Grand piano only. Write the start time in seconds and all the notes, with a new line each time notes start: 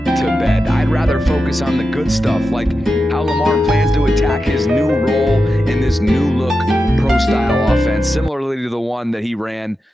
0.08 G5
0.27 F5
0.47 E5
1.08 D5
3.28 A#5
3.69 G#5
4.29 E5
4.69 D#5
4.89 C5
6.50 A5
6.70 G5
7.09 F5
7.49 D5
7.69 C5